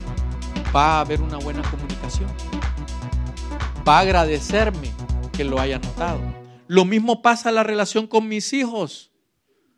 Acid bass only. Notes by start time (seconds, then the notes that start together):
0.07 B2
0.17 B2
0.31 C3
0.56 D4
0.67 B2
0.81 D3
1.05 B2
1.16 B2
1.30 C3
1.54 D4
1.65 B2
1.79 D3
2.04 B2
2.14 B2
2.28 C3
2.53 D4
2.63 B2
2.77 D3
3.02 B2
3.13 B2
3.27 C3
3.51 D4
3.62 B2
3.76 D3
4.00 B2
4.11 B2
4.25 C3
4.49 D4
4.60 B2
4.74 D3
4.99 B2
5.09 B2
5.23 C3
5.48 B3
5.72 D3
5.83 B2
5.97 B3
6.08 B2